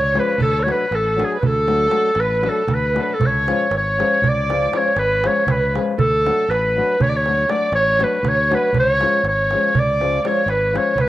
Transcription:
Already playing: C#2 C#5
0.02 darbuka tek
0.14 F3 G#3 C#4 F4 B4, darbuka tek
0.19 B4
0.38 D2 A4, darbuka dum
0.42 A4
0.55 darbuka tek
0.59 C#5
0.63 F#3 A3 D4 F#4 C#5
0.68 B4, darbuka tek
0.80 darbuka tek
0.91 A1 A4, darbuka tek
0.95 A4
1.07 darbuka tek
1.16 F#3 A3 D4 F#4, darbuka tek
1.21 G#4
1.25 G#4
1.31 darbuka tek
1.36 B4
1.40 D2 A4 B4, darbuka dum
1.48 A4
1.56 darbuka tek
1.67 F#3 A3 D4 F#4, darbuka tek
1.80 darbuka tek
1.90 F#3 A3 D4 F#4, darbuka tek
2.03 darbuka tek
2.15 A1, darbuka tek
2.19 B4
2.29 darbuka tek
2.42 F#3 A3 D4 F#4 A4, darbuka tek
2.50 A4
2.57 darbuka tek
2.67 D2 B4, darbuka tek, darbuka dum
2.74 B4
2.83 darbuka tek
2.94 F#3 A3 D4 F#4, darbuka tek
2.99 A4 B4
3.09 A4, darbuka tek
3.14 A4
3.20 C#2 C#5, darbuka dum
3.26 C#5
3.47 F3 G#3 C#4 F4, darbuka tek
3.60 darbuka tek
3.71 G#1, darbuka tek
3.77 C#5
3.98 F3 G#3 C#4 F4, darbuka tek
4.13 darbuka tek
4.22 C#2, darbuka dum
4.27 D5
4.49 F3 G#3 C#4 F4, darbuka tek
4.62 darbuka tek
4.72 F3 G#3 C#4 F4 C#5, darbuka tek
4.78 C#5
4.86 darbuka tek
4.96 G#1 B4, darbuka tek
5.24 F3 G#3 C#4 F4 C#5, darbuka tek
5.28 C#5
5.36 darbuka tek
5.47 C#2 B4, darbuka tek, darbuka dum
5.51 B4
5.63 darbuka tek
5.74 F3 G#3 C#4 F4, darbuka tek
5.98 D2 A4, darbuka dum
6.25 F#3 A3 D4 F#4, darbuka tek
6.39 darbuka tek
6.48 A1 B4, darbuka tek
6.76 F#3 A3 D4 F#4
6.90 darbuka tek
7.00 D2 C#5, darbuka dum
7.09 D5
7.14 C#5, darbuka tek
7.26 F#3 A3 D4 F#4, darbuka tek
7.38 darbuka tek
7.48 F#3 A3 D4 F#4 D5, darbuka tek
7.53 D5
7.61 darbuka tek
7.72 A1 C#5, darbuka tek
7.99 F#3 A3 D4 F#4 B4, darbuka tek
8.03 B4
8.13 darbuka tek
8.23 D2 C#5, darbuka tek, darbuka dum
8.28 C#5
8.38 darbuka tek
8.51 F#3 A3 D4 F#4 B4, darbuka tek
8.73 C#2 C#5, darbuka dum
8.80 C#5
9.00 F3 G#3 C#4 F4, darbuka tek
9.13 darbuka tek
9.23 G#1, darbuka tek
9.28 C#5
9.51 F3 G#3 C#4 F4, darbuka tek
9.63 darbuka tek
9.74 C#2, darbuka dum
9.79 D5
9.88 darbuka tek
10.00 F3 G#3 C#4 F4, darbuka tek
10.13 darbuka tek
10.24 F3 G#3 C#4 F4 C#5, darbuka tek
10.28 C#5
10.37 darbuka tek
10.46 G#1 B4, darbuka tek
10.73 F3 G#3 C#4 F4 C#5, darbuka tek
10.77 C#5
10.87 darbuka tek
10.95 C#2 B4, darbuka tek, darbuka dum
11.01 B4

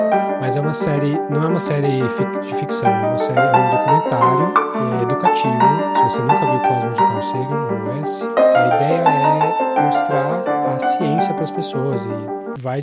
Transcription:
Already playing: A3 D#5
0.12 G3 G5
0.29 D4
0.46 G4
0.63 A#3
0.80 G3
0.97 D4
1.14 G4
1.32 A#3
1.49 G3
1.66 D4
1.83 G4
2.00 A#3
2.18 G3
2.35 D4
2.52 G4
2.69 A#3
2.85 G3 G5
3.03 D#4
3.20 A4
3.37 C4 F5
3.54 G3 A5
3.72 D#4
3.88 A4 A#5
4.06 C4
4.21 F#3 C6
4.40 D4
4.56 A4 D6
4.74 A3
4.92 F#3
5.09 D4
5.25 A4 A5
5.44 A3
5.60 G3 A#5
5.79 D4
5.95 G4 A#5
6.13 A#3
6.29 G3 A5
6.47 D4
6.64 G4 G5
6.82 A#3
6.98 G3 A#5
7.16 D4
7.34 G4
7.51 A#3
7.69 G3
7.86 D4
8.03 G4
8.21 A#3
8.37 C4 D#5
8.55 D#4 F5
8.71 A4 G5
8.90 C4
9.06 C4 A5
9.24 D#4 A#5
9.41 A4 A5
9.60 C4
9.76 D3 G5
9.94 D4 F5
10.11 G4 C5
10.29 A#3
10.46 D3 D5
10.65 C4
10.82 D4 F#5
11.01 A3
11.18 G3 G5
11.37 D4
11.55 G4
11.73 A#3
11.92 G3
12.10 D4
12.28 G4
12.46 A#3

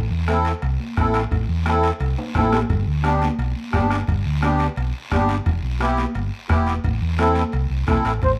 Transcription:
0.10 E2
0.28 C4 E4 A4, bombo rim, high conga, high timbale, short guiro
0.45 high timbale, short guiro
0.62 C2, high conga, high timbale, long guiro
0.80 high conga
0.97 A1 C4 E4 A4, bombo low, bombo rim, high conga, high timbale, short guiro
1.14 bombo rim, high timbale, short guiro
1.31 A1, bombo low, high conga, high timbale, long guiro
1.49 E2
1.66 C4 E4 A4, bombo rim, high conga, high timbale, short guiro
1.83 high timbale, short guiro
2.00 C2, high conga, high timbale, long guiro
2.18 high conga, high timbale
2.35 A1 C4 E4 A4, bombo low, bombo rim, high conga, high timbale, short guiro
2.52 bombo rim, low timbale, short guiro
2.70 G1, bombo low, high conga, high timbale, long guiro
2.87 D2
3.03 B3 D4 G4, bombo rim, high conga, high timbale, short guiro
3.21 high conga, high timbale, short guiro
3.39 B1, high conga, high timbale, long guiro
3.56 high conga
3.73 G1 B3 D4 G4, bombo low, bombo rim, high conga, high timbale, low timbale, short guiro
3.90 bombo rim, high timbale, short guiro
4.08 G1, bombo low, high timbale, long guiro
4.26 D2
4.42 B3 D4 G4, bombo rim, high conga, high timbale, short guiro
4.59 high timbale, short guiro
4.76 B1, high timbale, long guiro
5.11 G1 B3 D4 G4, bombo low, bombo rim, high conga, high timbale, low timbale, short guiro
5.29 high timbale, short guiro
5.46 E1, bombo low, high conga, high timbale, long guiro
5.63 B1
5.80 B3 E4 G4, bombo rim, high conga, high timbale, short guiro
5.97 high conga, high timbale, short guiro
6.15 G1, high conga, high timbale, long guiro
6.49 E1 B3 E4 G4, bombo low, bombo rim, high conga, high timbale, low timbale, short guiro
6.67 high timbale, short guiro
6.84 A1, bombo low, high conga, high timbale, long guiro
7.01 E2
7.18 C4 E4 A4, bombo rim, high conga, high timbale, short guiro
7.35 high conga, high timbale, short guiro
7.52 C2, high conga, high timbale, long guiro
7.70 C2
7.87 B1 C4 E4 A4, bombo low, bombo rim, high conga, high timbale, short guiro
8.05 A1, bombo rim, high timbale, short guiro
8.22 A1 C5, bombo low, high conga, high timbale, long guiro

